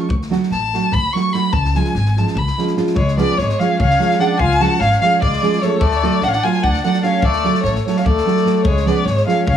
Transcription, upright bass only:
0.09 D2
0.50 A1
0.92 D2
1.53 C#2
1.95 G#1
2.35 C#2
2.95 C#2
3.38 G#1
3.80 C#2
4.39 C#2
4.80 G#1
5.21 C#2
5.80 D2
6.22 A1
6.64 D2
7.22 D2
7.63 A1
8.04 D2
8.64 C#2
9.05 G#1
9.46 C#2

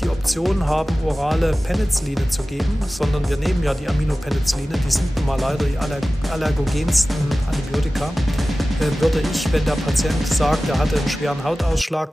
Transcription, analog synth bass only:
0.24 D2
0.67 D2
1.10 D2
1.42 G1
1.53 G1
1.96 G1
2.38 G1
2.81 G1
3.13 C2
3.24 C2
3.67 C2
4.10 C2
4.53 C2
4.85 G1
4.96 G1
5.38 G1
5.81 G1
6.24 G1
6.56 G1
6.67 G1
7.10 G1
7.53 G1
7.96 G1
8.28 D2
8.38 D2
8.81 D2
9.24 D2
9.67 D2
9.99 D2
10.10 D2
10.53 D2
10.96 D2
11.71 C2

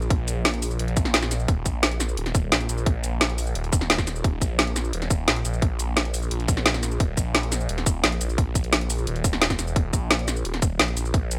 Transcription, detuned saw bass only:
Already playing: A#1
0.79 A#1
1.48 D#1
1.66 A#1
2.17 D#1
2.35 D#1
2.52 A#1
2.69 A#1
3.55 D#1
4.24 D#1
4.42 A#1
4.93 D#1
5.10 D#1
5.28 A#1
5.45 A#1
6.31 A#1
7.00 D#1
7.17 A#1
7.69 D#1
7.86 D#1
8.04 A#1
8.21 A#1
9.07 D#1
9.59 E1
9.76 D#1
9.93 A#1
10.45 D#1
10.62 D#1
10.80 A#1
10.97 A#1

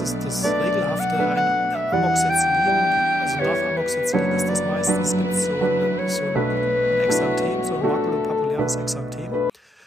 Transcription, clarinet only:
0.43 D5
0.99 F#5
1.37 F#5
1.75 E5
1.92 F#5
2.30 G5
3.40 C#5
3.77 B4
4.13 C#5
4.49 D5
5.24 B4
5.99 C#5
6.35 B4

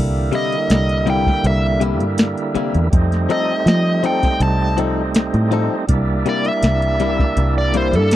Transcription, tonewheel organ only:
Already playing: D3 G3 A#3 E4
2.90 G3 A3 C4
2.94 D#4
5.87 G3 A#3 D4
5.91 E4

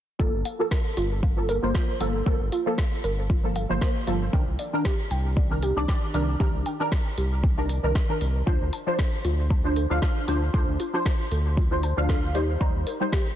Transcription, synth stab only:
0.19 F3 A#3 A4
0.59 F3 A#3 A4
1.37 F3 A#3 A4
1.62 F3 A#3 C5
1.74 F3 A#3 C5
2.00 F3 A#3 A4
2.26 F3 A#3 A4
2.66 F3 A#3 A4
3.44 F3 A#3 A4
3.69 F3 A#3 C5
3.81 F3 A#3 C5
4.07 F3 A#3 A4
4.33 D#3 D4 A#4
4.73 D#3 D4 A#4
5.50 D#3 D4 A#4
5.76 D#3 D4 D5
5.88 D#3 D4 D5
6.14 D#3 D4 A#4
6.40 D#3 D4 A#4
6.80 D#3 D4 A#4
7.57 D#3 D4 A#4
7.83 D#3 D4 A#4
8.09 D#3 D4 A#4
8.46 F3 D4 C5
8.87 F3 D4 C5
9.64 F3 D4 C5
9.90 F3 D4 F5
10.02 D4 F5
10.27 F3 D4 C5
10.53 F3 D4 C5
10.93 F3 D4 C5
11.71 F3 D4 C5
11.97 F3 D4 F5
12.09 F3 D4 F5
12.34 G3 D#4 C5
12.60 G3 D#4 C5
13.00 G3 D#4 C5

